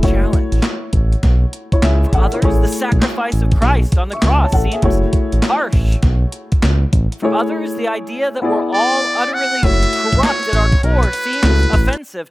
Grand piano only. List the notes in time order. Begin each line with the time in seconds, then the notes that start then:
0.03 A3 E4 F#4 C#5
1.73 E4 C#5
1.84 G#4 E5
2.14 A4 F#5
2.34 E4 C#5
2.43 A3 E4 G#4 C#5
4.13 E5 C#6
4.43 C#5 A5
4.54 A4 F#5
4.73 G#4 E5
4.83 A3 E4 F#4 C#5
7.22 A3 E4 G#4 C#5
8.42 B3 E4 G#4 D5
9.62 A3 E4 F#4 C#5
11.44 A3 E4 F#4 A4